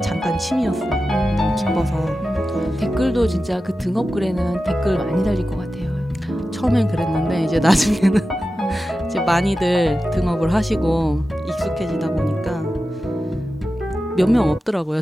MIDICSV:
0, 0, Header, 1, 4, 480
1, 0, Start_track
1, 0, Tempo, 288462
1, 1060, Time_signature, 4, 2, 24, 8
1, 24279, End_track
2, 0, Start_track
2, 0, Title_t, "Upright piano"
2, 0, Program_c, 0, 0
2, 0, Note_on_c, 0, 56, 52
2, 0, Note_on_c, 0, 59, 52
2, 0, Note_on_c, 0, 61, 47
2, 0, Note_on_c, 0, 64, 62
2, 0, Note_on_c, 0, 71, 67
2, 0, Note_on_c, 0, 73, 70
2, 0, Note_on_c, 0, 78, 96
2, 369, Note_on_c, 0, 80, 99
2, 382, Note_off_c, 0, 71, 0
2, 387, Note_off_c, 0, 73, 0
2, 388, Note_off_c, 0, 78, 0
2, 407, Note_on_c, 0, 71, 69
2, 412, Note_on_c, 0, 73, 65
2, 460, Note_off_c, 0, 56, 0
2, 466, Note_off_c, 0, 59, 0
2, 470, Note_off_c, 0, 61, 0
2, 475, Note_off_c, 0, 64, 0
2, 850, Note_on_c, 0, 76, 80
2, 872, Note_off_c, 0, 80, 0
2, 1024, Note_off_c, 0, 71, 0
2, 1026, Note_off_c, 0, 73, 0
2, 1038, Note_off_c, 0, 76, 0
2, 1055, Note_on_c, 0, 54, 60
2, 1065, Note_on_c, 0, 57, 54
2, 1071, Note_on_c, 0, 61, 55
2, 1078, Note_on_c, 0, 65, 67
2, 1350, Note_on_c, 0, 77, 86
2, 1524, Note_on_c, 0, 78, 100
2, 1547, Note_off_c, 0, 77, 0
2, 1766, Note_off_c, 0, 54, 0
2, 1770, Note_off_c, 0, 57, 0
2, 1773, Note_off_c, 0, 61, 0
2, 1777, Note_off_c, 0, 65, 0
2, 1820, Note_on_c, 0, 80, 103
2, 1826, Note_off_c, 0, 78, 0
2, 1859, Note_on_c, 0, 75, 76
2, 1862, Note_on_c, 0, 72, 74
2, 2309, Note_on_c, 0, 81, 115
2, 2313, Note_off_c, 0, 72, 0
2, 2316, Note_off_c, 0, 80, 0
2, 2337, Note_on_c, 0, 78, 71
2, 2338, Note_on_c, 0, 72, 66
2, 2734, Note_off_c, 0, 75, 0
2, 2747, Note_off_c, 0, 78, 0
2, 2752, Note_off_c, 0, 81, 0
2, 2772, Note_on_c, 0, 78, 91
2, 2787, Note_on_c, 0, 52, 67
2, 2791, Note_on_c, 0, 56, 63
2, 2798, Note_on_c, 0, 59, 65
2, 2806, Note_on_c, 0, 64, 75
2, 2947, Note_off_c, 0, 72, 0
2, 2957, Note_off_c, 0, 78, 0
2, 2959, Note_off_c, 0, 52, 0
2, 2961, Note_off_c, 0, 56, 0
2, 2964, Note_off_c, 0, 59, 0
2, 2968, Note_off_c, 0, 64, 0
2, 3240, Note_on_c, 0, 71, 81
2, 3430, Note_off_c, 0, 71, 0
2, 3439, Note_on_c, 0, 73, 94
2, 3712, Note_off_c, 0, 73, 0
2, 3733, Note_on_c, 0, 75, 89
2, 3915, Note_on_c, 0, 73, 89
2, 3936, Note_off_c, 0, 75, 0
2, 3947, Note_on_c, 0, 64, 63
2, 3948, Note_on_c, 0, 68, 67
2, 4220, Note_on_c, 0, 52, 72
2, 4227, Note_on_c, 0, 56, 66
2, 4239, Note_on_c, 0, 59, 64
2, 4243, Note_on_c, 0, 63, 80
2, 4369, Note_off_c, 0, 73, 0
2, 4394, Note_off_c, 0, 52, 0
2, 4397, Note_off_c, 0, 56, 0
2, 4404, Note_off_c, 0, 59, 0
2, 4405, Note_off_c, 0, 63, 0
2, 4690, Note_on_c, 0, 76, 80
2, 4693, Note_on_c, 0, 54, 57
2, 4699, Note_on_c, 0, 57, 55
2, 4712, Note_on_c, 0, 60, 51
2, 4715, Note_on_c, 0, 66, 64
2, 4773, Note_off_c, 0, 76, 0
2, 4832, Note_off_c, 0, 64, 0
2, 4833, Note_off_c, 0, 68, 0
2, 4870, Note_off_c, 0, 54, 0
2, 4873, Note_off_c, 0, 57, 0
2, 4874, Note_on_c, 0, 75, 79
2, 4879, Note_off_c, 0, 66, 0
2, 4880, Note_off_c, 0, 60, 0
2, 4903, Note_on_c, 0, 66, 54
2, 4906, Note_on_c, 0, 69, 57
2, 6254, Note_off_c, 0, 75, 0
2, 6269, Note_off_c, 0, 66, 0
2, 6270, Note_off_c, 0, 69, 0
2, 6612, Note_on_c, 0, 37, 55
2, 6617, Note_on_c, 0, 52, 54
2, 6622, Note_on_c, 0, 54, 51
2, 6626, Note_on_c, 0, 59, 50
2, 6632, Note_on_c, 0, 63, 59
2, 7249, Note_off_c, 0, 37, 0
2, 7252, Note_off_c, 0, 52, 0
2, 7254, Note_off_c, 0, 54, 0
2, 7256, Note_off_c, 0, 59, 0
2, 7259, Note_off_c, 0, 63, 0
2, 7275, Note_on_c, 0, 73, 86
2, 7548, Note_off_c, 0, 73, 0
2, 7559, Note_on_c, 0, 75, 87
2, 7767, Note_off_c, 0, 75, 0
2, 7779, Note_on_c, 0, 76, 96
2, 7806, Note_on_c, 0, 71, 74
2, 7808, Note_on_c, 0, 68, 74
2, 8041, Note_off_c, 0, 76, 0
2, 8052, Note_on_c, 0, 75, 84
2, 8234, Note_off_c, 0, 75, 0
2, 8234, Note_on_c, 0, 52, 58
2, 8236, Note_on_c, 0, 54, 56
2, 8237, Note_on_c, 0, 73, 79
2, 8246, Note_on_c, 0, 59, 56
2, 8253, Note_on_c, 0, 63, 71
2, 8500, Note_off_c, 0, 52, 0
2, 8501, Note_off_c, 0, 54, 0
2, 8506, Note_off_c, 0, 59, 0
2, 8506, Note_off_c, 0, 71, 0
2, 8509, Note_off_c, 0, 63, 0
2, 8509, Note_off_c, 0, 73, 0
2, 8531, Note_on_c, 0, 71, 87
2, 8546, Note_on_c, 0, 62, 51
2, 8553, Note_on_c, 0, 66, 49
2, 8683, Note_off_c, 0, 68, 0
2, 9629, Note_off_c, 0, 62, 0
2, 9632, Note_off_c, 0, 66, 0
2, 10388, Note_off_c, 0, 71, 0
2, 10445, Note_on_c, 0, 56, 55
2, 10451, Note_on_c, 0, 57, 54
2, 10457, Note_on_c, 0, 61, 54
2, 10471, Note_on_c, 0, 64, 64
2, 11087, Note_off_c, 0, 56, 0
2, 11090, Note_off_c, 0, 57, 0
2, 11093, Note_off_c, 0, 61, 0
2, 11099, Note_on_c, 0, 76, 78
2, 11100, Note_off_c, 0, 64, 0
2, 11134, Note_on_c, 0, 69, 55
2, 11135, Note_on_c, 0, 68, 58
2, 11607, Note_on_c, 0, 80, 90
2, 11610, Note_off_c, 0, 76, 0
2, 11639, Note_on_c, 0, 73, 62
2, 11641, Note_on_c, 0, 76, 64
2, 11876, Note_off_c, 0, 80, 0
2, 11896, Note_on_c, 0, 78, 76
2, 12022, Note_on_c, 0, 75, 54
2, 12027, Note_off_c, 0, 69, 0
2, 12028, Note_off_c, 0, 68, 0
2, 12047, Note_off_c, 0, 78, 0
2, 12064, Note_off_c, 0, 76, 0
2, 12081, Note_off_c, 0, 75, 0
2, 12081, Note_on_c, 0, 56, 60
2, 12086, Note_on_c, 0, 57, 53
2, 12089, Note_on_c, 0, 76, 72
2, 12101, Note_on_c, 0, 61, 53
2, 12103, Note_on_c, 0, 64, 60
2, 12345, Note_off_c, 0, 56, 0
2, 12347, Note_off_c, 0, 57, 0
2, 12355, Note_off_c, 0, 61, 0
2, 12356, Note_off_c, 0, 64, 0
2, 12357, Note_off_c, 0, 76, 0
2, 12370, Note_on_c, 0, 75, 77
2, 12405, Note_on_c, 0, 66, 55
2, 12409, Note_on_c, 0, 69, 55
2, 12520, Note_off_c, 0, 73, 0
2, 12552, Note_on_c, 0, 54, 64
2, 12569, Note_on_c, 0, 57, 60
2, 12570, Note_on_c, 0, 61, 58
2, 12581, Note_on_c, 0, 63, 65
2, 13272, Note_off_c, 0, 54, 0
2, 13280, Note_off_c, 0, 57, 0
2, 13281, Note_off_c, 0, 61, 0
2, 13287, Note_off_c, 0, 63, 0
2, 13326, Note_on_c, 0, 54, 54
2, 13327, Note_off_c, 0, 66, 0
2, 13337, Note_on_c, 0, 57, 53
2, 13343, Note_on_c, 0, 61, 56
2, 13352, Note_on_c, 0, 66, 63
2, 13507, Note_off_c, 0, 54, 0
2, 13512, Note_off_c, 0, 57, 0
2, 13516, Note_off_c, 0, 61, 0
2, 13520, Note_off_c, 0, 66, 0
2, 13768, Note_off_c, 0, 69, 0
2, 13813, Note_on_c, 0, 78, 87
2, 13859, Note_off_c, 0, 75, 0
2, 13896, Note_off_c, 0, 78, 0
2, 14003, Note_on_c, 0, 81, 86
2, 14086, Note_off_c, 0, 81, 0
2, 14291, Note_on_c, 0, 80, 86
2, 14321, Note_on_c, 0, 73, 63
2, 14328, Note_on_c, 0, 71, 61
2, 14742, Note_off_c, 0, 80, 0
2, 14795, Note_off_c, 0, 73, 0
2, 14796, Note_on_c, 0, 76, 86
2, 14820, Note_on_c, 0, 73, 58
2, 14821, Note_on_c, 0, 68, 56
2, 15209, Note_off_c, 0, 71, 0
2, 15258, Note_off_c, 0, 73, 0
2, 15263, Note_on_c, 0, 78, 97
2, 15283, Note_off_c, 0, 76, 0
2, 15283, Note_on_c, 0, 73, 67
2, 15288, Note_on_c, 0, 71, 66
2, 15696, Note_off_c, 0, 68, 0
2, 15709, Note_off_c, 0, 78, 0
2, 15916, Note_on_c, 0, 80, 79
2, 16167, Note_off_c, 0, 73, 0
2, 16170, Note_off_c, 0, 71, 0
2, 16192, Note_off_c, 0, 80, 0
2, 16221, Note_on_c, 0, 78, 77
2, 16418, Note_on_c, 0, 77, 82
2, 16421, Note_off_c, 0, 78, 0
2, 16427, Note_on_c, 0, 69, 55
2, 16428, Note_on_c, 0, 73, 55
2, 16684, Note_off_c, 0, 77, 0
2, 16702, Note_off_c, 0, 69, 0
2, 16711, Note_on_c, 0, 75, 86
2, 16725, Note_on_c, 0, 66, 52
2, 16727, Note_on_c, 0, 69, 57
2, 17167, Note_off_c, 0, 75, 0
2, 17178, Note_off_c, 0, 66, 0
2, 17192, Note_on_c, 0, 75, 68
2, 17203, Note_on_c, 0, 66, 50
2, 17204, Note_on_c, 0, 72, 53
2, 17317, Note_off_c, 0, 73, 0
2, 17343, Note_off_c, 0, 69, 0
2, 17839, Note_on_c, 0, 54, 57
2, 17847, Note_on_c, 0, 57, 52
2, 17853, Note_on_c, 0, 60, 52
2, 17860, Note_on_c, 0, 63, 70
2, 18082, Note_off_c, 0, 75, 0
2, 18088, Note_off_c, 0, 66, 0
2, 18088, Note_off_c, 0, 72, 0
2, 18106, Note_off_c, 0, 54, 0
2, 18111, Note_off_c, 0, 57, 0
2, 18113, Note_off_c, 0, 60, 0
2, 18117, Note_off_c, 0, 63, 0
2, 18819, Note_on_c, 0, 73, 85
2, 19114, Note_off_c, 0, 73, 0
2, 19114, Note_on_c, 0, 75, 92
2, 19291, Note_off_c, 0, 75, 0
2, 19318, Note_on_c, 0, 76, 98
2, 19333, Note_on_c, 0, 68, 70
2, 19335, Note_on_c, 0, 71, 72
2, 19770, Note_on_c, 0, 52, 62
2, 19778, Note_on_c, 0, 54, 55
2, 19793, Note_on_c, 0, 59, 58
2, 19795, Note_on_c, 0, 63, 68
2, 20023, Note_off_c, 0, 76, 0
2, 20066, Note_on_c, 0, 75, 80
2, 20211, Note_off_c, 0, 68, 0
2, 20213, Note_off_c, 0, 71, 0
2, 20247, Note_off_c, 0, 75, 0
2, 20271, Note_on_c, 0, 73, 82
2, 20307, Note_on_c, 0, 66, 59
2, 20308, Note_on_c, 0, 64, 62
2, 20485, Note_off_c, 0, 52, 0
2, 20489, Note_off_c, 0, 54, 0
2, 20496, Note_off_c, 0, 59, 0
2, 20498, Note_off_c, 0, 63, 0
2, 20533, Note_off_c, 0, 73, 0
2, 20569, Note_on_c, 0, 73, 78
2, 20730, Note_on_c, 0, 71, 80
2, 20739, Note_off_c, 0, 73, 0
2, 20813, Note_off_c, 0, 71, 0
2, 21031, Note_on_c, 0, 69, 77
2, 21034, Note_off_c, 0, 64, 0
2, 21059, Note_on_c, 0, 64, 52
2, 21065, Note_on_c, 0, 63, 54
2, 21179, Note_off_c, 0, 66, 0
2, 21689, Note_off_c, 0, 63, 0
2, 21689, Note_on_c, 0, 52, 56
2, 21695, Note_on_c, 0, 54, 55
2, 21705, Note_on_c, 0, 59, 52
2, 21714, Note_on_c, 0, 63, 67
2, 21924, Note_off_c, 0, 69, 0
2, 21938, Note_off_c, 0, 64, 0
2, 22176, Note_off_c, 0, 52, 0
2, 22179, Note_off_c, 0, 54, 0
2, 22184, Note_off_c, 0, 59, 0
2, 22188, Note_off_c, 0, 63, 0
2, 22694, Note_on_c, 0, 69, 71
2, 22957, Note_off_c, 0, 69, 0
2, 22970, Note_on_c, 0, 67, 85
2, 23148, Note_off_c, 0, 67, 0
2, 23200, Note_on_c, 0, 68, 76
2, 23450, Note_off_c, 0, 68, 0
2, 23469, Note_on_c, 0, 69, 76
2, 23611, Note_on_c, 0, 52, 65
2, 23620, Note_on_c, 0, 54, 57
2, 23630, Note_on_c, 0, 59, 56
2, 23636, Note_on_c, 0, 63, 74
2, 23637, Note_off_c, 0, 69, 0
2, 23688, Note_on_c, 0, 71, 70
2, 23934, Note_off_c, 0, 71, 0
2, 23953, Note_on_c, 0, 73, 92
2, 24097, Note_off_c, 0, 52, 0
2, 24101, Note_off_c, 0, 54, 0
2, 24106, Note_off_c, 0, 59, 0
2, 24109, Note_off_c, 0, 63, 0
2, 24119, Note_off_c, 0, 73, 0
2, 24145, Note_on_c, 0, 71, 71
2, 24279, Note_off_c, 0, 71, 0
2, 24279, End_track
3, 0, Start_track
3, 0, Title_t, "Upright bass"
3, 0, Program_c, 1, 32
3, 90, Note_on_c, 1, 42, 78
3, 361, Note_off_c, 1, 42, 0
3, 564, Note_on_c, 1, 40, 81
3, 1032, Note_off_c, 1, 40, 0
3, 1041, Note_on_c, 1, 39, 78
3, 1509, Note_off_c, 1, 39, 0
3, 1519, Note_on_c, 1, 37, 87
3, 1990, Note_off_c, 1, 37, 0
3, 2000, Note_on_c, 1, 32, 77
3, 2466, Note_off_c, 1, 32, 0
3, 2476, Note_on_c, 1, 36, 84
3, 2752, Note_off_c, 1, 36, 0
3, 2961, Note_on_c, 1, 37, 81
3, 3433, Note_off_c, 1, 37, 0
3, 3443, Note_on_c, 1, 35, 87
3, 3907, Note_off_c, 1, 35, 0
3, 3917, Note_on_c, 1, 40, 82
3, 4390, Note_off_c, 1, 40, 0
3, 4406, Note_on_c, 1, 37, 84
3, 4864, Note_off_c, 1, 37, 0
3, 4874, Note_on_c, 1, 35, 81
3, 5336, Note_off_c, 1, 35, 0
3, 5346, Note_on_c, 1, 39, 80
3, 5815, Note_off_c, 1, 39, 0
3, 5824, Note_on_c, 1, 42, 82
3, 6295, Note_off_c, 1, 42, 0
3, 6305, Note_on_c, 1, 47, 78
3, 6783, Note_off_c, 1, 47, 0
3, 6796, Note_on_c, 1, 40, 75
3, 7268, Note_off_c, 1, 40, 0
3, 7275, Note_on_c, 1, 39, 81
3, 7548, Note_off_c, 1, 39, 0
3, 7756, Note_on_c, 1, 37, 77
3, 8223, Note_off_c, 1, 37, 0
3, 8233, Note_on_c, 1, 35, 81
3, 8698, Note_off_c, 1, 35, 0
3, 8708, Note_on_c, 1, 32, 75
3, 9172, Note_off_c, 1, 32, 0
3, 9182, Note_on_c, 1, 35, 86
3, 9662, Note_off_c, 1, 35, 0
3, 9672, Note_on_c, 1, 37, 77
3, 10140, Note_off_c, 1, 37, 0
3, 10150, Note_on_c, 1, 40, 80
3, 10618, Note_off_c, 1, 40, 0
3, 10628, Note_on_c, 1, 42, 82
3, 11092, Note_off_c, 1, 42, 0
3, 11102, Note_on_c, 1, 44, 88
3, 11578, Note_off_c, 1, 44, 0
3, 11588, Note_on_c, 1, 42, 76
3, 11751, Note_off_c, 1, 42, 0
3, 11751, Note_on_c, 1, 40, 50
3, 11903, Note_off_c, 1, 40, 0
3, 11913, Note_on_c, 1, 37, 59
3, 12060, Note_off_c, 1, 37, 0
3, 12070, Note_on_c, 1, 40, 71
3, 12547, Note_off_c, 1, 40, 0
3, 12562, Note_on_c, 1, 47, 81
3, 13033, Note_off_c, 1, 47, 0
3, 13042, Note_on_c, 1, 45, 83
3, 13199, Note_off_c, 1, 45, 0
3, 13199, Note_on_c, 1, 42, 49
3, 13354, Note_off_c, 1, 42, 0
3, 13364, Note_on_c, 1, 39, 59
3, 13513, Note_off_c, 1, 39, 0
3, 13523, Note_on_c, 1, 44, 80
3, 13794, Note_off_c, 1, 44, 0
3, 13997, Note_on_c, 1, 42, 75
3, 14471, Note_off_c, 1, 42, 0
3, 14478, Note_on_c, 1, 40, 78
3, 14952, Note_off_c, 1, 40, 0
3, 14962, Note_on_c, 1, 39, 83
3, 15429, Note_off_c, 1, 39, 0
3, 15439, Note_on_c, 1, 37, 76
3, 15901, Note_off_c, 1, 37, 0
3, 15911, Note_on_c, 1, 35, 73
3, 16389, Note_off_c, 1, 35, 0
3, 16398, Note_on_c, 1, 33, 79
3, 16866, Note_off_c, 1, 33, 0
3, 16876, Note_on_c, 1, 30, 86
3, 17152, Note_off_c, 1, 30, 0
3, 17351, Note_on_c, 1, 32, 79
3, 17830, Note_off_c, 1, 32, 0
3, 17839, Note_on_c, 1, 36, 75
3, 18300, Note_off_c, 1, 36, 0
3, 18310, Note_on_c, 1, 37, 74
3, 18790, Note_off_c, 1, 37, 0
3, 18800, Note_on_c, 1, 39, 87
3, 19275, Note_off_c, 1, 39, 0
3, 19283, Note_on_c, 1, 40, 78
3, 19449, Note_off_c, 1, 40, 0
3, 19449, Note_on_c, 1, 37, 53
3, 19600, Note_off_c, 1, 37, 0
3, 19610, Note_on_c, 1, 35, 60
3, 19764, Note_off_c, 1, 35, 0
3, 19781, Note_on_c, 1, 42, 81
3, 20247, Note_off_c, 1, 42, 0
3, 20256, Note_on_c, 1, 44, 82
3, 20724, Note_off_c, 1, 44, 0
3, 20731, Note_on_c, 1, 45, 83
3, 21202, Note_off_c, 1, 45, 0
3, 21213, Note_on_c, 1, 47, 72
3, 21669, Note_off_c, 1, 47, 0
3, 21679, Note_on_c, 1, 44, 76
3, 22156, Note_off_c, 1, 44, 0
3, 22167, Note_on_c, 1, 37, 78
3, 22640, Note_off_c, 1, 37, 0
3, 22651, Note_on_c, 1, 35, 91
3, 23122, Note_off_c, 1, 35, 0
3, 23134, Note_on_c, 1, 39, 72
3, 23595, Note_off_c, 1, 39, 0
3, 23605, Note_on_c, 1, 37, 77
3, 24075, Note_off_c, 1, 37, 0
3, 24085, Note_on_c, 1, 32, 78
3, 24279, Note_off_c, 1, 32, 0
3, 24279, End_track
4, 0, Start_track
4, 0, Title_t, "Muted upright bass strokes"
4, 369, Note_on_c, 9, 29, 38
4, 535, Note_off_c, 9, 29, 0
4, 2772, Note_on_c, 9, 29, 39
4, 2939, Note_off_c, 9, 29, 0
4, 7556, Note_on_c, 9, 29, 34
4, 7722, Note_off_c, 9, 29, 0
4, 13809, Note_on_c, 9, 29, 38
4, 13976, Note_off_c, 9, 29, 0
4, 17168, Note_on_c, 9, 29, 35
4, 17334, Note_off_c, 9, 29, 0
4, 24279, End_track
0, 0, End_of_file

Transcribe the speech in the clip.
잠깐 취미였어요. 음. 너무 기뻐서 음. 댓글도 진짜 그 등업 글에는 댓글 많이 달릴 것 같아요. 처음엔 그랬는데 이제 나중에는 음. 이제 많이들 등업을 하시고 익숙해지다 보니까 몇 명 없더라고요.